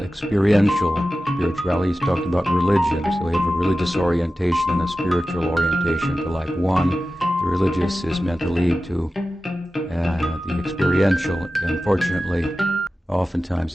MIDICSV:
0, 0, Header, 1, 3, 480
1, 0, Start_track
1, 0, Tempo, 595829
1, 300, Time_signature, 4, 2, 24, 8
1, 10369, End_track
2, 0, Start_track
2, 0, Title_t, "Celesta"
2, 0, Program_c, 0, 8
2, 552, Note_on_c, 0, 84, 84
2, 1021, Note_on_c, 0, 85, 82
2, 1041, Note_off_c, 0, 84, 0
2, 1129, Note_off_c, 0, 85, 0
2, 1273, Note_on_c, 0, 87, 86
2, 1605, Note_off_c, 0, 87, 0
2, 1632, Note_on_c, 0, 85, 92
2, 1985, Note_on_c, 0, 84, 86
2, 1997, Note_off_c, 0, 85, 0
2, 2224, Note_on_c, 0, 82, 93
2, 2231, Note_off_c, 0, 84, 0
2, 2332, Note_off_c, 0, 82, 0
2, 2448, Note_on_c, 0, 80, 83
2, 2560, Note_off_c, 0, 80, 0
2, 2691, Note_on_c, 0, 84, 90
2, 3625, Note_off_c, 0, 84, 0
2, 3642, Note_on_c, 0, 84, 90
2, 4100, Note_off_c, 0, 84, 0
2, 4120, Note_on_c, 0, 87, 102
2, 4467, Note_off_c, 0, 87, 0
2, 4486, Note_on_c, 0, 89, 112
2, 4828, Note_off_c, 0, 89, 0
2, 4849, Note_on_c, 0, 87, 100
2, 5426, Note_off_c, 0, 87, 0
2, 5449, Note_on_c, 0, 85, 101
2, 5809, Note_on_c, 0, 84, 88
2, 5826, Note_off_c, 0, 85, 0
2, 6743, Note_off_c, 0, 84, 0
2, 8239, Note_on_c, 0, 87, 95
2, 8713, Note_on_c, 0, 89, 89
2, 8723, Note_off_c, 0, 87, 0
2, 8818, Note_off_c, 0, 89, 0
2, 8951, Note_on_c, 0, 91, 95
2, 9281, Note_off_c, 0, 91, 0
2, 9307, Note_on_c, 0, 91, 104
2, 9672, Note_off_c, 0, 91, 0
2, 9677, Note_on_c, 0, 92, 107
2, 10115, Note_off_c, 0, 92, 0
2, 10145, Note_on_c, 0, 89, 98
2, 10364, Note_off_c, 0, 89, 0
2, 10369, End_track
3, 0, Start_track
3, 0, Title_t, "Clean electric guitar"
3, 0, Program_c, 1, 27
3, 182, Note_on_c, 1, 51, 74
3, 245, Note_off_c, 1, 51, 0
3, 424, Note_on_c, 1, 53, 72
3, 487, Note_off_c, 1, 53, 0
3, 540, Note_on_c, 1, 51, 77
3, 669, Note_off_c, 1, 51, 0
3, 781, Note_on_c, 1, 53, 81
3, 846, Note_off_c, 1, 53, 0
3, 902, Note_on_c, 1, 51, 69
3, 965, Note_off_c, 1, 51, 0
3, 1023, Note_on_c, 1, 49, 72
3, 1088, Note_off_c, 1, 49, 0
3, 1146, Note_on_c, 1, 51, 68
3, 1273, Note_off_c, 1, 51, 0
3, 1384, Note_on_c, 1, 51, 69
3, 1512, Note_off_c, 1, 51, 0
3, 1624, Note_on_c, 1, 49, 73
3, 1687, Note_off_c, 1, 49, 0
3, 1746, Note_on_c, 1, 51, 85
3, 1873, Note_off_c, 1, 51, 0
3, 1982, Note_on_c, 1, 53, 76
3, 2110, Note_off_c, 1, 53, 0
3, 2346, Note_on_c, 1, 51, 74
3, 2409, Note_off_c, 1, 51, 0
3, 2462, Note_on_c, 1, 55, 75
3, 2590, Note_off_c, 1, 55, 0
3, 2697, Note_on_c, 1, 53, 80
3, 2827, Note_off_c, 1, 53, 0
3, 2936, Note_on_c, 1, 51, 71
3, 3003, Note_off_c, 1, 51, 0
3, 3057, Note_on_c, 1, 53, 75
3, 3122, Note_off_c, 1, 53, 0
3, 3178, Note_on_c, 1, 51, 83
3, 3307, Note_off_c, 1, 51, 0
3, 3779, Note_on_c, 1, 53, 74
3, 3908, Note_off_c, 1, 53, 0
3, 4018, Note_on_c, 1, 51, 81
3, 4083, Note_off_c, 1, 51, 0
3, 4255, Note_on_c, 1, 53, 72
3, 4321, Note_off_c, 1, 53, 0
3, 4372, Note_on_c, 1, 51, 73
3, 4503, Note_off_c, 1, 51, 0
3, 4614, Note_on_c, 1, 53, 81
3, 4681, Note_off_c, 1, 53, 0
3, 4737, Note_on_c, 1, 51, 74
3, 4802, Note_off_c, 1, 51, 0
3, 4856, Note_on_c, 1, 49, 78
3, 4923, Note_off_c, 1, 49, 0
3, 4979, Note_on_c, 1, 51, 74
3, 5108, Note_off_c, 1, 51, 0
3, 5219, Note_on_c, 1, 51, 69
3, 5349, Note_off_c, 1, 51, 0
3, 5458, Note_on_c, 1, 49, 76
3, 5523, Note_off_c, 1, 49, 0
3, 5576, Note_on_c, 1, 51, 87
3, 5706, Note_off_c, 1, 51, 0
3, 5815, Note_on_c, 1, 53, 80
3, 5945, Note_off_c, 1, 53, 0
3, 6181, Note_on_c, 1, 51, 71
3, 6245, Note_off_c, 1, 51, 0
3, 6296, Note_on_c, 1, 55, 71
3, 6425, Note_off_c, 1, 55, 0
3, 6536, Note_on_c, 1, 53, 80
3, 6666, Note_off_c, 1, 53, 0
3, 6775, Note_on_c, 1, 51, 77
3, 6842, Note_off_c, 1, 51, 0
3, 6902, Note_on_c, 1, 53, 74
3, 6965, Note_off_c, 1, 53, 0
3, 7018, Note_on_c, 1, 51, 83
3, 7147, Note_off_c, 1, 51, 0
3, 7378, Note_on_c, 1, 55, 67
3, 7508, Note_off_c, 1, 55, 0
3, 7616, Note_on_c, 1, 53, 69
3, 7746, Note_off_c, 1, 53, 0
3, 7858, Note_on_c, 1, 51, 75
3, 7922, Note_off_c, 1, 51, 0
3, 8095, Note_on_c, 1, 53, 70
3, 8160, Note_off_c, 1, 53, 0
3, 8219, Note_on_c, 1, 51, 77
3, 8347, Note_off_c, 1, 51, 0
3, 8457, Note_on_c, 1, 53, 82
3, 8523, Note_off_c, 1, 53, 0
3, 8582, Note_on_c, 1, 51, 70
3, 8645, Note_off_c, 1, 51, 0
3, 8697, Note_on_c, 1, 49, 76
3, 8762, Note_off_c, 1, 49, 0
3, 8817, Note_on_c, 1, 51, 67
3, 8946, Note_off_c, 1, 51, 0
3, 9058, Note_on_c, 1, 51, 69
3, 9187, Note_off_c, 1, 51, 0
3, 9418, Note_on_c, 1, 51, 85
3, 9546, Note_off_c, 1, 51, 0
3, 9656, Note_on_c, 1, 53, 73
3, 9784, Note_off_c, 1, 53, 0
3, 10021, Note_on_c, 1, 51, 69
3, 10083, Note_off_c, 1, 51, 0
3, 10142, Note_on_c, 1, 55, 77
3, 10268, Note_off_c, 1, 55, 0
3, 10369, End_track
0, 0, End_of_file